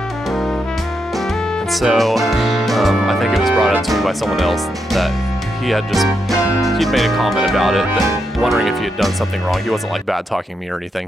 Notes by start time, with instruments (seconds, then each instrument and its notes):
Already playing: upright bass A#1, saxophone section D3 G3 A#3 F4, trumpet G4
0.10 trumpet D4, ride
0.25 upright bass C2, saxophone section C3 A#3 D#4, grand piano G3 C4 F4 A#4, ride
0.31 trumpet D#4
0.64 trumpet E4
0.77 upright bass D#2, hi-hat pedal, ride
0.82 trumpet F4
1.12 grand piano G3 C4 F4 A4, trumpet G4, snare, ride
1.28 upright bass F2, saxophone section D#3 A3 F4, ride
1.33 trumpet A4
1.66 trumpet F4
1.80 upright bass A2, trombone section C4 D#4 G4, trumpet section D#4 A4 C5 G5, hi-hat pedal
1.99 snare
2.15 trombone section A3 D4 F4, trumpet section D4 A4 C5 F5, snare
2.32 saxophone section A#2 C3 A3 D4, upright bass A#2, kick, crash
2.68 trombone section F3 A3 D4, trumpet section C4 F4 A4 D5, snare, ride
2.84 upright bass G2, hi-hat pedal
3.18 trombone section A3 D4 F4, trumpet section D4 A4 C5 F5
3.35 upright bass F2, trumpet section D#4 A4 C5 G5, trombone section G4, ride
3.69 trombone section A3 D4 F4, trumpet section D4 A4 C5 F5
3.86 upright bass D2, trumpet section C4 F4 A4 D#5, trombone section D#4, snare, hi-hat pedal, ride
4.22 trombone section G3 A#3 D#4, trumpet section C#4 G4 A#4 D#5, ride
4.39 upright bass D#2, saxophone section G3 C4 C#4 F4, ride
4.74 snare
4.90 upright bass C2, snare, hi-hat pedal, ride
5.42 upright bass A1, ride
5.93 upright bass G1, trombone section A#3 C#4 G4, trumpet section F4 A#4 C#5 G5, snare, hi-hat pedal, ride
6.29 trombone section F3 C4 F4, trumpet section D#4 G#4 C5 F5, snare, ride
6.45 upright bass G#1, saxophone section G#3 C4 D#4
6.62 snare
6.80 trombone section G#3 C4 D#4, trumpet section C4 G#4 D#5, snare
6.84 trumpet section G4
6.96 upright bass A#1, snare, hi-hat pedal, ride
7.31 trombone section C4 D#4 G4, trumpet section D#4 G#4 C5 G5, muted upright bass stroke, ride
7.47 upright bass C2, trombone section G3 C4 D#4, trumpet section C4 G4 G#4 D#5, ride
7.64 upright bass G#1
7.82 upright bass G1, trombone section C4 D#4 G4, trumpet section D#4 G#4 C5 G5
7.98 upright bass D2, trombone section C3 D#3 G#3, trumpet section D#4 G4 C5 G#5, snare, hi-hat pedal, ride
8.33 trombone section B3 D4 F#4, trumpet section D4 G#4 B4 F#5, kick
8.50 upright bass E2, saxophone section E3 D4 F#4, ride
8.85 muted upright bass stroke
9.01 upright bass F#2, snare, hi-hat pedal, ride
9.53 upright bass G#2, ride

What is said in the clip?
Yeah. And so um, I think it was brought up to me by someone else that he had just he, he'd made a comment about it, that, wondering if he had done something wrong. He wasn't like bad talking me or anything.